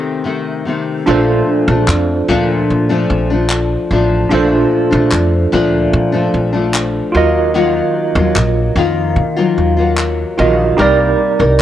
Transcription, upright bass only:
1.07 1.40 A#1 medium
1.68 1.84 A#1 loud
1.88 2.20 F2 loud
2.29 2.61 D2 loud
2.70 3.02 A#2 loud
3.10 3.75 A#1 loud
3.91 4.23 A1 loud
4.31 4.64 A#1 loud
4.93 5.08 A#1 loud
5.12 5.45 F2 loud
5.53 5.85 D2 medium
5.93 6.26 A#2 loud
6.34 6.99 A#1 medium
7.14 7.79 D#2 loud
8.15 8.32 D#2 loud
8.35 8.68 A#1 loud
8.76 9.18 F2 loud
9.16 9.49 D#3 loud
9.58 10.23 D#2 medium
10.39 10.71 A#1 loud
10.79 11.12 C2 loud
11.40 11.56 C2 loud

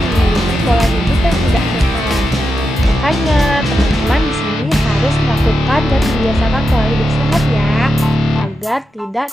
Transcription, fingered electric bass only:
0.11 0.27 F1 medium
0.35 0.50 F1 medium
0.58 0.74 A1 medium
0.83 0.98 C2 medium
1.07 1.23 F1 medium
1.30 1.46 F1 medium
1.55 1.71 A#1 medium
1.81 1.97 C2 medium
2.05 2.22 C2 medium
2.31 2.64 C2 medium
2.83 3.00 C2 medium
3.09 3.26 C2 medium
3.35 3.53 C2 medium
3.63 3.80 C2 medium
3.91 4.06 D1 medium
4.74 8.37 D1 medium

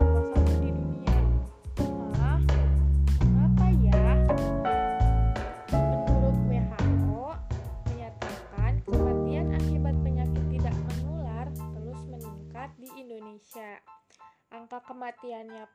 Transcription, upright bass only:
0.00 0.18 D#2 medium
0.36 0.90 D#2 medium
1.07 1.34 A#1 loud
2.14 3.17 C#2 medium
3.21 4.24 B1 loud
4.28 4.55 F#1 medium
5.01 5.27 A1 medium
5.72 5.89 C#2 medium
6.07 6.61 B1 medium
6.80 7.06 F#1 medium
8.58 8.75 A1 medium
8.93 12.67 D#2 medium

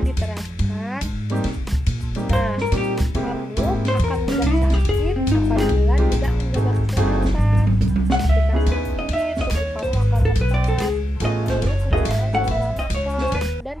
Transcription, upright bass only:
0.00 0.15 D2 medium
0.17 0.58 F2 medium
0.59 1.00 G2 medium
1.01 1.43 G#2 medium
1.44 1.86 C3 medium
1.87 2.28 A#2 medium
2.29 2.71 G2 medium
2.72 3.13 A#2 medium
3.14 3.55 C3 medium
3.57 3.98 G#2 medium
3.99 4.40 E2 medium
4.42 4.83 C2 medium
4.85 5.26 F1 medium
5.27 5.68 G1 medium
5.69 6.10 C2 loud
6.11 6.53 A#1 medium
6.54 6.95 G#1 medium
6.97 7.38 F#1 loud
7.38 7.80 G#1 loud
7.81 8.22 C2 medium
8.24 8.65 C#2 medium
8.66 9.07 D#2 medium
9.08 9.50 E2 medium
9.51 9.92 D#2 medium
9.93 10.34 G#1 medium
10.36 10.77 B1 medium
10.78 11.19 C#2 medium
11.20 11.61 A1 medium
11.62 12.04 F#1 medium
12.05 12.46 G#1 medium
12.47 12.74 A1 medium
12.76 muted upright bass stroke soft
12.90 13.31 C#2 medium
13.32 13.61 D#2 medium

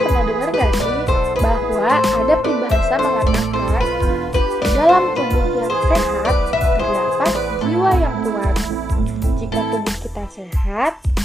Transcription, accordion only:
0.00 0.49 G#4 medium
0.53 0.78 G4 medium
0.80 1.05 B4 medium
1.08 1.33 A4 medium
1.34 1.85 G#4 medium
1.89 2.39 A4 medium
2.43 2.68 B4 medium
2.70 2.96 C5 medium
2.97 3.22 A4 medium
3.24 3.50 A4 medium
3.51 3.77 A4 medium
3.79 4.30 F4 medium
4.34 4.59 G4 medium
4.60 4.86 B4 medium
4.88 5.13 A4 medium
5.17 5.67 F4 medium
5.70 6.21 G#4 medium
6.26 6.51 B4 medium
6.54 6.78 B4 medium
6.80 7.30 G#4 medium
7.34 7.60 B4 medium
7.61 8.93 E4 medium
9.52 9.78 E4 medium

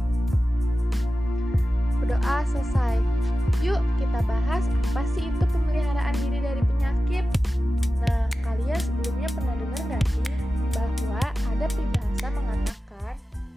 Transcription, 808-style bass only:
0.00 0.30 A#1 loud
0.33 1.50 A#1 loud
1.54 2.71 A#1 loud
2.75 3.45 A#1 loud
3.48 4.17 A#1 loud
4.20 5.37 A#1 loud
5.41 6.58 A#1 loud
6.62 7.32 A#1 loud
7.35 8.04 C2 loud
8.07 9.97 C2 loud
10.01 11.18 C2 loud
11.22 11.91 G1 loud
11.94 12.70 G1 loud

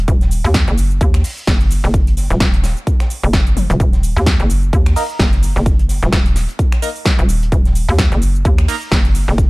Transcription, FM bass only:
0.08 0.42 D#1 loud
0.44 0.66 D#2 loud
0.68 0.99 F#1 loud
1.01 1.23 D#2 loud
1.47 1.82 F#1 loud
1.84 2.28 F#1 loud
2.30 2.39 D#1 loud
2.40 2.75 D#1 medium
3.23 3.68 F#1 loud
3.70 3.78 D#1 loud
3.80 4.14 D#1 loud
4.17 4.38 D#2 loud
4.40 4.71 F#1 loud
4.73 4.95 D#2 loud
5.20 5.54 F#1 loud
5.56 6.00 F#1 loud
6.03 6.11 D#1 loud
6.13 6.47 D#1 loud
7.19 7.51 D#1 loud
7.52 7.86 D#1 medium
7.89 8.10 D#2 loud
8.12 8.43 F#1 loud
8.45 8.67 D#2 loud
8.92 9.26 F#1 loud
9.28 9.49 F#1 loud

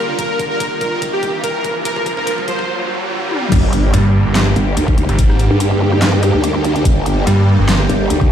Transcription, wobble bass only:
3.52 3.92 G1 loud
4.56 4.75 G1 loud
4.77 4.96 D2 loud
4.98 5.07 D2 loud
5.51 6.32 G2 loud
6.34 6.84 D2 loud
6.85 7.25 G1 loud
7.89 8.09 G1 loud
8.10 8.30 D2 loud

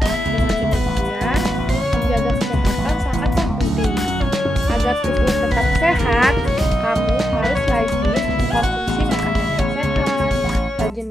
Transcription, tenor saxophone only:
0.02 0.77 E4 medium
0.75 1.70 B3 medium
1.72 2.38 C#4 medium
2.44 3.58 B3 medium
3.80 3.88 G#4 medium
3.87 4.25 F#4 medium
4.23 4.72 C#4 medium
4.70 5.08 D4 medium
5.06 5.55 C#4 medium
5.53 6.01 B3 medium
5.99 6.50 A#3 medium
6.48 6.63 C#4 medium
6.62 7.42 D#4 medium
7.43 7.55 B3 medium
7.57 8.05 C#4 medium
8.04 8.16 D4 medium
8.14 8.54 E4 medium
8.52 8.62 G#4 medium
8.63 9.13 F#4 medium
9.11 9.61 E4 medium
9.59 10.90 C#4 medium

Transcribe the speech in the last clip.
Dengan demikian, menjaga kesehatan sangatlah penting. Agar tubuh tetap sehat, kamu harus rajin mengkonsumsi makanan yang sehat, rajin